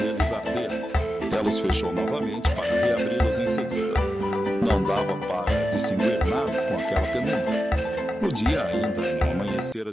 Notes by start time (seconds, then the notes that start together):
Already playing: A3 C4 E4 A4 C5 E5 A5
0.19 E2 E4 A4 E5 A5, bombo rim, bombo low
0.33 E4 A4 A5
0.45 A3 C4 E4 A4 C5 D5 E5 A5
0.57 bombo rim
0.69 A3 C4 E4 A4 C5 E5 A5, bombo rim
0.83 E4 A4 A5
0.89 C5
0.94 E2 E4 A4 C5 E5 A5, bombo rim, bombo low
1.20 A3 C4 E4 G4 A4 E5 A5
1.33 E4 A4 A5, bombo rim
1.45 A3 C4 E4 A4 C5 E5 A5
1.49 A4
1.70 E2 E4 A4 E5 A5, bombo rim, bombo low
1.84 E4 A4 A5
1.95 A3 C4 E4 A4 C5 E5 A5
2.08 bombo rim
2.19 A3 C4 E4 A4 E5 A5, bombo rim
2.33 E4 A4 A5, bombo rim
2.45 F2 A4 C5 D5 F5, bombo rim, bombo low
2.55 E5
2.61 D5
2.70 A3 C4 F4 A4 C5 F5, bombo rim
2.83 C5 F5, bombo rim
2.95 A3 C4 F4 A4 C5 F5
3.20 C3 A4 C5 F5, bombo rim, bombo low
3.34 C5 F5
3.45 A3 C4 F4 A4 C5 F5
3.58 bombo rim
3.70 A3 C4 F4 A4 C5 F5, bombo rim
3.75 A4
3.84 C5 F5
3.95 G2 G4 B4 D5 G5 B5, bombo rim, bombo low
4.00 G4
4.19 G3 B3 D4 B4 D5 G5, bombo rim
4.23 B5
4.33 B4 D5 B5, bombo rim
4.45 G3 B3 D4 G4 B4 D5 G5 B5
4.70 D3 B4 D5 G5 B5, bombo rim, bombo low
4.85 B4 D5 B5
4.95 G3 B3 D4 G4 B4 D5 E5 G5 B5
5.08 D5, bombo rim
5.21 G3 B3 D4 B4 C5 D5 G5 B5, bombo rim
5.34 B4 D5 B5
5.46 A2 E4 A4 C5 D5 E5 A5, bombo rim, bombo low
5.72 A3 C4 E4 A4 E5 A5, bombo rim
5.84 E4 A4 A5, bombo rim
5.97 A3 C4 E4 A4 C5 E5 A5
6.21 E2 E4 A4 E5 A5, bombo rim, bombo low
6.36 E4 A4 A5
6.47 A3 C4 E4 A4 C5 E5 A5
6.52 C5
6.58 bombo rim
6.71 A3 C4 E4 A4 E5 A5, bombo rim
6.78 E5
6.85 E4 A4 A5
6.96 E2 E4 A4 C5 E5 A5, bombo rim, bombo low
7.02 E5
7.08 bombo rim
7.21 A3 C4 E4 A4 E5 A5
7.26 C5
7.33 E4 A4 A5, bombo rim
7.46 A3 C4 E4 A4 C5 E5 A5, bombo rim
7.51 D5
7.72 E2 E4 A4 E5 A5, bombo rim, bombo low
7.77 C5
7.85 E4 A4 A5
7.97 A3 C4 E4 A4 C5 E5 A5
8.09 bombo rim
8.21 A3 C4 E4 A4 E5 A5
8.34 E4 A4 A5, bombo rim
8.46 F2 A4 C5 F5, bombo rim, bombo low
8.51 D5
8.71 A3 C4 F4 A4 C5 F5, bombo rim
8.84 C5 F5, bombo rim
8.97 A3 C4 F4 A4 C5 F5
9.01 C5
9.21 C3 A4 C5 F5, bombo rim, bombo low
9.34 C5 F5
9.47 A3 C4 F4 A4 C5 F5
9.59 bombo rim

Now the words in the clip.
eles arderam. Ela os fechou novamente para reabri-los em seguida. Não dava para distinguir nada com aquela penumbra. O dia ainda não amanhecera